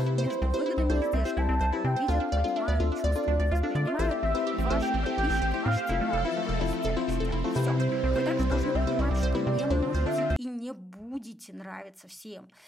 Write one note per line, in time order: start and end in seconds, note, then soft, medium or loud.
0.00 0.27 C3 loud
0.00 0.42 C4 loud
0.00 0.42 E4 medium
0.00 0.42 G4 medium
0.00 0.42 B4 loud
0.06 0.14 E4 medium
0.18 0.25 C5 loud
0.18 0.91 C5 loud
0.30 0.37 E4 medium
0.42 0.53 C2 loud
0.42 0.49 C4 medium
0.54 0.77 C4 medium
0.54 0.77 E4 medium
0.54 0.77 G4 medium
0.54 0.77 B4 medium
0.54 0.61 C5 medium
0.66 0.73 E4 medium
0.77 0.88 C2 loud
0.77 0.85 C4 medium
0.89 1.00 C2 loud
0.89 1.12 C4 medium
0.89 1.13 E4 medium
0.89 1.13 G4 medium
0.89 1.13 A4 medium
0.89 0.97 C5 medium
0.89 1.15 D5 loud
1.02 1.09 E4 medium
1.13 1.24 C2 loud
1.13 1.21 C4 medium
1.13 1.39 E5 loud
1.25 1.56 C4 medium
1.25 1.56 E4 medium
1.25 1.56 G4 medium
1.25 1.56 C5 medium
1.25 1.33 C5 medium
1.37 1.48 C2 loud
1.37 1.44 E4 medium
1.37 1.87 A5 loud
1.49 1.60 C2 loud
1.49 1.56 C4 medium
1.61 1.72 C2 loud
1.61 1.68 C5 medium
1.73 1.96 C4 medium
1.73 1.80 E4 medium
1.73 1.96 E4 medium
1.73 1.96 G4 medium
1.73 1.96 B4 medium
1.84 1.95 C3 medium
1.84 1.92 C4 medium
1.84 2.10 G5 loud
1.96 2.04 C5 medium
2.08 2.19 D2 loud
2.08 2.32 C4 medium
2.08 2.32 D4 medium
2.08 2.16 F4 loud
2.08 2.31 F4 medium
2.08 2.31 A4 medium
2.08 2.58 F5 loud
2.20 2.28 D4 medium
2.32 2.43 D2 loud
2.32 2.40 D5 medium
2.44 2.67 C4 medium
2.44 2.67 D4 medium
2.44 2.52 F4 medium
2.44 2.67 F4 medium
2.44 2.67 A4 medium
2.56 2.63 D4 medium
2.56 3.04 E5 loud
2.68 2.79 D2 loud
2.68 2.75 D5 medium
2.80 2.91 D2 loud
2.80 3.03 C4 medium
2.80 3.03 D4 medium
2.80 2.87 F4 medium
2.80 3.03 F4 medium
2.80 3.03 A4 medium
2.92 2.99 D4 medium
3.04 3.15 D2 loud
3.04 3.11 D5 loud
3.04 3.53 D5 loud
3.15 3.46 C4 medium
3.15 3.46 D4 medium
3.15 3.46 F4 medium
3.15 3.23 F4 medium
3.15 3.46 A4 medium
3.28 3.38 D2 loud
3.28 3.35 D4 medium
3.40 3.50 D2 loud
3.40 3.47 D5 medium
3.51 3.62 D2 loud
3.51 3.59 F4 medium
3.51 3.77 F5 loud
3.63 3.86 C4 medium
3.63 3.86 D4 medium
3.63 3.71 D4 medium
3.63 3.86 F4 medium
3.63 3.86 A4 medium
3.75 3.86 D3 loud
3.75 3.83 D5 medium
3.75 3.89 D5 loud
3.87 3.95 F4 medium
3.87 4.22 E5 loud
3.99 4.10 A1 loud
3.99 5.88 A3 medium
3.99 5.88 C4 medium
3.99 4.22 C4 medium
3.99 4.22 E4 medium
3.99 4.22 G4 medium
3.99 5.88 G4 medium
3.99 4.22 A4 medium
3.99 4.06 C5 loud
4.11 4.18 G4 medium
4.23 4.34 A1 loud
4.23 4.30 C4 medium
4.23 4.78 E5 loud
4.34 4.58 C4 medium
4.34 4.58 E4 medium
4.34 4.58 G4 medium
4.34 4.58 B4 medium
4.34 4.42 C5 medium
4.47 4.54 G4 medium
4.58 4.69 A1 loud
4.58 4.66 C4 medium
4.70 4.81 A1 loud
4.70 4.93 C4 medium
4.70 4.93 E4 medium
4.70 4.93 G4 medium
4.70 4.93 A4 medium
4.70 4.78 C5 medium
4.82 4.90 G4 medium
4.82 5.15 G5 loud
4.94 5.05 A1 loud
4.94 5.01 C4 medium
5.06 5.37 C4 medium
5.06 5.37 E4 medium
5.06 5.37 G4 medium
5.06 5.37 A4 medium
5.06 5.13 C5 medium
5.18 5.29 A1 loud
5.18 5.25 G4 medium
5.18 5.62 G5 loud
5.30 5.41 A1 loud
5.30 5.37 C4 medium
5.42 5.53 A1 loud
5.42 5.49 C5 medium
5.54 5.77 C4 medium
5.54 5.77 E4 medium
5.54 5.61 G4 medium
5.54 5.77 G4 medium
5.54 5.77 C5 medium
5.66 5.76 A2 loud
5.66 5.73 C4 medium
5.66 6.26 F5 loud
5.77 5.85 C5 medium
5.89 6.00 F1 loud
5.89 7.54 F3 medium
5.89 9.66 C4 medium
5.89 6.12 C4 medium
5.89 5.97 E4 loud
5.89 6.12 E4 medium
5.89 6.12 F4 medium
5.89 6.12 A4 medium
5.89 7.54 A4 medium
6.01 6.09 A3 medium
6.13 6.24 F1 loud
6.13 6.21 A4 medium
6.25 6.48 C4 medium
6.25 6.32 E4 medium
6.25 6.48 E4 medium
6.25 6.48 F4 medium
6.25 6.48 B4 medium
6.25 6.37 E5 medium
6.37 6.44 A3 medium
6.37 7.29 E5 medium
6.49 6.60 F1 loud
6.49 6.56 A4 medium
6.61 6.72 F1 loud
6.61 6.84 C4 medium
6.61 6.68 E4 medium
6.61 6.84 E4 medium
6.61 6.84 F4 medium
6.61 6.84 A4 medium
6.73 6.80 A3 medium
6.85 6.95 F1 loud
6.85 6.92 A4 loud
6.97 7.27 C4 loud
6.97 7.04 E4 medium
6.97 7.27 E4 medium
6.97 7.27 F4 medium
6.97 7.27 C5 loud
7.08 7.19 F1 loud
7.08 7.16 A3 medium
7.20 7.31 F1 loud
7.20 7.28 A4 medium
7.32 7.43 F1 loud
7.32 7.40 E4 medium
7.44 7.52 A3 medium
7.44 7.55 C4 medium
7.44 7.55 E4 medium
7.44 7.56 F4 medium
7.44 7.56 A4 loud
7.56 7.88 C3 loud
7.56 9.68 C3 medium
7.56 9.68 G3 medium
7.56 8.04 C4 medium
7.56 8.04 E4 medium
7.56 8.04 G4 medium
7.56 8.04 B4 loud
7.56 7.63 C5 medium
7.68 7.75 E4 medium
7.80 7.87 C5 loud
7.80 8.77 C5 loud
7.92 7.99 E4 medium
8.03 8.14 C2 loud
8.03 8.11 C4 medium
8.15 8.38 C4 medium
8.15 8.39 E4 medium
8.15 8.38 G4 medium
8.15 8.38 B4 medium
8.15 8.23 C5 medium
8.27 8.35 E4 medium
8.39 8.50 C2 loud
8.39 8.47 C4 medium
8.51 8.62 C2 loud
8.51 8.74 C4 loud
8.51 8.74 E4 medium
8.51 8.74 G4 medium
8.51 8.74 B4 loud
8.51 8.59 C5 medium
8.63 8.71 E4 medium
8.75 8.86 C2 loud
8.75 8.83 C4 loud
8.75 9.01 E5 loud
8.87 9.18 C4 medium
8.87 9.18 E4 medium
8.87 9.18 G4 medium
8.87 9.18 B4 medium
8.87 8.94 C5 medium
8.99 9.10 C2 loud
8.99 9.06 E4 medium
8.99 9.72 D5 loud
9.11 9.22 C2 loud
9.11 9.18 C4 medium
9.23 9.34 C2 loud
9.23 9.30 C5 loud
9.35 9.58 C4 medium
9.35 9.58 E4 medium
9.35 9.42 E4 medium
9.35 9.58 G4 medium
9.35 9.58 B4 medium
9.47 9.57 C3 medium
9.47 9.54 C4 medium
9.59 9.66 C5 medium
9.70 9.81 D2 loud
9.70 10.36 D3 medium
9.70 10.36 C4 medium
9.70 9.93 D4 medium
9.70 9.78 D4 loud
9.70 9.93 F4 medium
9.70 10.36 F4 medium
9.70 9.93 A4 medium
9.70 9.93 C5 medium
9.70 10.08 C5 loud
9.82 9.90 C4 medium
9.94 10.05 D2 loud
9.94 10.02 C5 medium
10.06 10.29 D4 medium
10.06 10.14 D4 medium
10.06 10.29 F4 medium
10.06 10.29 A4 medium
10.06 10.29 C5 medium
10.06 10.36 E5 loud
10.18 10.25 C4 medium
10.30 10.36 D2 loud
10.30 10.36 C5 medium